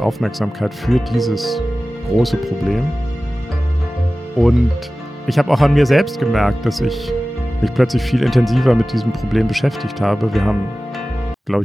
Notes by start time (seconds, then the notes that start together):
Already playing: D3 F3 A3 D4 F4 A4 C5 F5
0.23 D3 F3 A3 F4
0.82 A#1 D3 F3 A#3 E4 A#4
0.91 F4
1.14 A#4
1.41 D3 F3 A#3 F4 A#4
1.58 A#1 A4
2.02 G1 A#4
2.19 A4
2.33 G4
2.60 F1 C#3 F3 A#3 F4
2.67 D3
2.91 A#1
3.21 A1
3.49 D2 D3 F3 A3 F4 A4 D5
3.79 D3 F3 A3 F4 A4
3.96 F2 C5
4.40 D2 D5
4.57 A4
4.71 C5
4.98 D3 F3 A3 F4
5.57 A#1 D3 F3 A#3 F4 A#4 F5
5.89 A#4
6.17 D3 F3 A#3 E4 A#4
6.26 F4
6.34 A#1 A4
6.78 G1 A#4
6.94 A4
7.07 F1 A#4
7.35 C2 D3 F3 A#3 F4
7.52 A#1
7.67 A#2
7.96 A#1
8.25 D1 D3 F3 A3 D4 F4 A4
8.54 D3 F3 A3 F4
8.71 G1
9.15 F1
9.73 D3 F3 A3 F4
10.32 A#1 D3 F3 A#3 F4 A#4 F5
10.92 C#3 F3 A#3 F4
10.98 D3
11.09 A#1